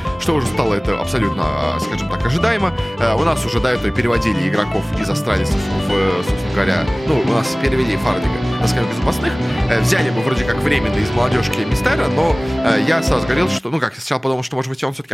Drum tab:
CC |-------|-------|-------|-------|
RD |-------|-------|-------|-------|
HH |xxxxxxx|xxxxxxx|xxxxxxx|xxxx---|
SD |--o----|--o--o-|--oo-oo|--ooo--|
T2 |-------|-------|-------|-----o-|
FT |-------|-------|-------|------o|
BD |o---o--|o---o--|o---o--|o---o--|

CC |x------|-------|-------|-------|
RD |-xxxxxx|xxxxxxx|xxxxxxx|xxxx---|
HH |-------|-------|-------|-------|
SD |--o--oo|--oo--o|-oo---o|-oo-o--|
T2 |-------|-------|-------|-----o-|
FT |-------|-------|-------|------o|
BD |o---o--|o---o--|o---o--|o---o--|

CC |x------|-------|
RD |xxxxxxx|xxxxxxx|
HH |-------|-------|
SD |--oo---|--oo-o-|
T2 |-------|-------|
FT |-------|-------|
BD |o---o--|o---o--|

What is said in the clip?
что уже стало это абсолютно, а, скажем так, ожидаемо. А, у нас уже до этого переводили игроков из Астралисов в собственно говоря, ну, у нас перевели Фарлига на скамейку запасных, э, взяли бы вроде как временно из молодежки Мистера, но э, я сразу говорил, что, ну, как, сначала подумал, что, может быть, он все-таки